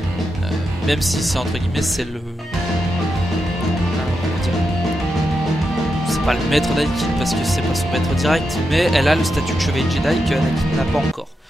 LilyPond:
<<
  \new Staff \with { instrumentName = "Lead electric guitar" } { \time 4/4 \key f \mixolydian \tempo 4 = 194 r1 | r2. r8 <ees' ees''>8 | <f' f''>8 <f' f''>4 <g' g''>8 <f' f''>2 | <d' d''>2 <c' c''>8 <f' f''>4 <f' f''>8 |
<g' g''>8 <g' g''>4 <a' a''>8 <g' g''>2 | <f' f''>2 <d' d''>8 <g' g''>4 <f' f''>8 | <f' f''>2 <ees' ees''>8 <f' f''>4 <a' a''>8 | <a' a''>8 <bes' bes''>8 <c'' c'''>8 <c'' c'''>4. r8 <ees' ees''>8 |
<f' f''>8 <f' f''>4 r8 <ees' ees''>4 <ees' ees''>4 | }
  \new Staff \with { instrumentName = "Distorted electric guitar" } { \clef bass \time 4/4 \key f \mixolydian r1 | r1 | <f, c f>4 <f, c f>8 <f, c f>8 <f, c f>4 <f, c f>8 <f, c f>8 | <f, c f>4 <f, c f>8 <f, c f>8 <f, c f>4 <f, c f>8 <f, c f>8 |
<ees bes ees'>4 <ees bes ees'>8 <ees bes ees'>8 <ees bes ees'>4 <ees bes ees'>8 <ees bes ees'>8 | <bes, f bes>4 <bes, f bes>8 <bes, f bes>8 <bes, f bes>4 <bes, f bes>8 <bes, f bes>8 | <f, c f>4 <f, c f>8 <f, c f>8 <f, c f>4 <f, c f>8 <f, c f>8 | <f, c f>4 <f, c f>8 <f, c f>8 <f, c f>4 <f, c f>8 <f, c f>8 |
<ees bes ees'>4 <ees bes ees'>8 <ees bes ees'>8 <ees bes ees'>4 <ees bes ees'>8 <ees bes ees'>8 | }
  \new Staff \with { instrumentName = "Distorted electric guitar" } { \clef bass \time 4/4 \key f \mixolydian <f, c f>8 <f, c>8 <f, c>8 <f, c>8 <f, c f>8 <f, c>8 <f, c>8 <f, c>8 | <f, c f>8 <f, c>8 <f, c>8 <f, c>8 r2 | <f a c' f'>1 | <f a c' f'>1 |
<ees g bes ees'>1 | <bes, f bes d'>1 | <f, c f a c'>1 | <f, c f a c'>1 |
<ees g bes ees'>1 | }
  \new Staff \with { instrumentName = "Overdriven electric guitar" } { \clef bass \time 4/4 \key f \mixolydian <f, c f>8 <f, c>8 <f, c>8 <f, c>8 <f, c f>8 <f, c>8 <f, c>8 <f, c>8 | <f, c f>8 <f, c>8 <f, c>8 <f, c>8 r2 | <f, c f>1 | <f, c f>1 |
<ees bes ees'>1 | <bes, f bes>1 | <f, c f>1 | <f, c f>1 |
<ees bes ees'>1 | }
  \new Staff \with { instrumentName = "Picked electric bass" } { \clef bass \time 4/4 \key f \mixolydian f,,4 f,,8 f,,8 f,,8 f,,8 f,,8 a,,8 | f,,8 f,,8 f,,8 f,,8 r2 | f,,8 f,,8 f,,8 f,,8 f,,4 c,8 f,,8 | f,,8 f,,8 f,,8 f,,8 f,,8 f,,8 f,,8 d,8 |
ees,8 ees,8 ees,8 ees,8 ees,4 bes,8 a,,8 | bes,,8 bes,,8 bes,,8 bes,,8 bes,,8 bes,,8 bes,,8 g,,8 | f,,8 f,,8 f,,8 f,,8 f,,4 c,8 f,,8 | f,,8 f,,8 f,,8 f,,8 f,,8 f,,8 f,,8 f,,8 |
ees,8 ees,8 ees,8 ees,8 ees,4 bes,8 ees,8 | }
  \new DrumStaff \with { instrumentName = "Drums" } \drummode { \time 4/4 <hho bd>8 sn8 <hho bd>8 sn8 <hho bd>8 sn8 <hho bd>8 sn8 | <hho bd>8 sn8 <hho bd>8 sn8 <cymc bd>4 r4 | <cymc bd>8 sn16 bd16 <cymc bd>8 sn8 <cymc bd>8 sn16 bd16 <cymc bd>8 sn8 | <cymc bd>8 sn16 bd16 <cymc bd>8 sn8 <cymc bd>8 sn16 bd16 <cymc bd>8 sn8 |
<cymc bd>8 sn16 bd16 <cymc bd>8 sn8 <cymc bd>8 sn16 bd16 <cymc bd>8 sn8 | <cymc bd>8 sn16 bd16 <cymc bd>8 sn8 <cymc bd>8 sn16 bd16 <cymc bd>8 sn8 | <cymc bd>8 sn16 bd16 <cymc bd>8 sn8 <cymc bd>8 sn16 bd16 <cymc bd>8 sn8 | <cymc bd>8 sn16 bd16 <cymc bd>8 sn8 <cymc bd>8 sn16 bd16 <cymc bd>8 sn8 |
<cymc bd>8 sn16 bd16 <cymc bd>8 sn8 <cymc bd>8 sn16 bd16 <cymc bd>8 sn8 | }
>>